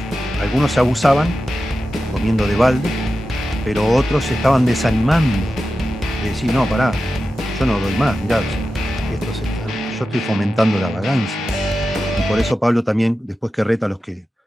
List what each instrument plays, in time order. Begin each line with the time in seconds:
0.11 fingered electric bass G1, distorted electric guitar G2 D3 G3, snare, open hi-hat
0.34 fingered electric bass G#1, distorted electric guitar G#2 D#3 G#3, kick, open hi-hat
0.56 fingered electric bass D1, distorted electric guitar D2 A2 D3, open hi-hat
0.80 distorted electric guitar D2 A2, open hi-hat
1.02 fingered electric bass D1, distorted electric guitar D2 A2 D3, snare, open hi-hat
1.25 distorted electric guitar D2 A2, kick, open hi-hat
1.48 fingered electric bass D1, distorted electric guitar D2 A2 D3, kick, open hi-hat
1.71 fingered electric bass D1, distorted electric guitar D2 A2, kick, open hi-hat
1.93 fingered electric bass D1, distorted electric guitar D2 A2, snare, open hi-hat
2.16 distorted electric guitar D2 A2, kick, open hi-hat
2.38 fingered electric bass D1, distorted electric guitar D2 A2 D3, kick, open hi-hat
2.62 distorted electric guitar D2 A2, open hi-hat
2.74 snare
2.84 fingered electric bass A1, distorted electric guitar D2 A2 D3, snare, open hi-hat
2.97 snare
3.07 distorted electric guitar D2 A2, kick, open hi-hat
3.30 fingered electric bass D1, distorted electric guitar D2 A2 D3, kick, open hi-hat
3.53 distorted electric guitar D2 A2, kick, open hi-hat
3.75 fingered electric bass G1, distorted electric guitar G2 D3 G3, snare, open hi-hat
3.98 fingered electric bass G#1, distorted electric guitar G#2 D#3 G#3, kick, open hi-hat
4.20 fingered electric bass D1, distorted electric guitar D2 A2 D3, open hi-hat
4.44 distorted electric guitar D2 A2, open hi-hat
4.56 snare
4.66 fingered electric bass D1, distorted electric guitar D2 A2 D3, snare, open hi-hat
4.79 snare
4.89 distorted electric guitar D2 A2, kick, open hi-hat
5.11 fingered electric bass D1, distorted electric guitar D2 A2 D3, kick, open hi-hat
5.34 fingered electric bass D1, distorted electric guitar D2 A2, kick, open hi-hat
5.56 fingered electric bass D1, distorted electric guitar D2 A2, snare, open hi-hat
5.79 distorted electric guitar D2 A2, kick, open hi-hat
6.02 fingered electric bass D1, distorted electric guitar D2 A2 D3, kick, open hi-hat
6.25 distorted electric guitar D2 A2, open hi-hat
6.47 fingered electric bass A1, distorted electric guitar D2 A2 D3, snare, open hi-hat
6.70 distorted electric guitar D2 A2, kick, open hi-hat
6.93 fingered electric bass F#1, distorted electric guitar D2 A2 D3, kick, open hi-hat
7.15 distorted electric guitar D2 A2, kick, open hi-hat
7.38 fingered electric bass G1, distorted electric guitar G2 D3 G3, snare, open hi-hat
7.61 fingered electric bass G#1, distorted electric guitar G#2 D#3 G#3, kick, open hi-hat
7.84 fingered electric bass D1, distorted electric guitar D2 A2 D3, open hi-hat
8.07 distorted electric guitar D2 A2, open hi-hat
8.29 fingered electric bass D1, distorted electric guitar D2 A2 D3, snare, open hi-hat
8.52 distorted electric guitar D2 A2, kick, open hi-hat
8.75 fingered electric bass D1, distorted electric guitar D2 A2 D3, kick, open hi-hat
8.98 fingered electric bass D1, distorted electric guitar D2 A2, kick, open hi-hat
9.21 fingered electric bass A1, distorted electric guitar D2 A2, snare, open hi-hat
9.44 distorted electric guitar D2 A2, kick, open hi-hat
9.68 distorted electric guitar D2 A2 D3
9.90 distorted electric guitar D2 A2
10.13 distorted electric guitar D2 A2 D3
10.35 distorted electric guitar D2 A2
10.58 distorted electric guitar D2 A2 D3
10.82 distorted electric guitar D2 A2
11.04 distorted electric guitar G2 D3 G3
11.26 distorted electric guitar G#2 D#3 G#3
11.48 fingered electric bass G1, distorted electric guitar G2 D3 G3, kick, crash
11.54 lead electric guitar D5
11.71 kick, crash
11.83 kick
11.95 fingered electric bass G1, lead electric guitar D5, snare, crash
12.17 fingered electric bass G1, distorted electric guitar G2 D3 G3, lead electric guitar E5, kick, snare, crash
12.40 fingered electric bass G1, lead electric guitar D5, kick, crash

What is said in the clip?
algunos se abusaban comiendo de balde, pero otros se estaban desanimando de decir, no, pará, yo no doy más, mirá, estos yo estoy fomentando la vagancia. Y por eso Pablo también, después que reta a los que